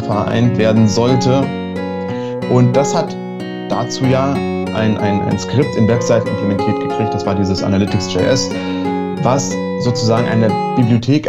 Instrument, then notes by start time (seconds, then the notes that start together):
steel-string acoustic guitar
Already playing: G#4
0.11 F#2 F#4
0.44 F#3
0.76 F#2 A#4
1.08 F#3 G#4
1.42 A#3 A#4
1.76 C#4 B4
2.08 B2
2.42 F#3 B4
2.74 G#4
3.07 F#4
3.40 D#4
3.72 D#4
4.03 F#2 F#4
4.35 F#3 F#4
4.67 A#4
4.99 G#4
5.31 A#4
5.62 B4
5.95 F3
6.26 C#4 B4
6.59 G#4
6.90 F4
7.24 C#4
7.58 C#4
7.87 F#2 F#4
8.19 B4
8.23 F#3
8.51 F#2 F#3 A#4
8.55 C#4
8.85 F#3 G#4
9.17 A#4
9.51 B4
9.86 D#3
10.17 F#3 B4
10.49 G#4
10.82 F#4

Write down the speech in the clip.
vereint werden sollte. Und das hat dazu ja ein, ein, ein Skript in Webseiten implementiert gekriegt. Das war dieses Analytics.js, was sozusagen eine Bibliothek,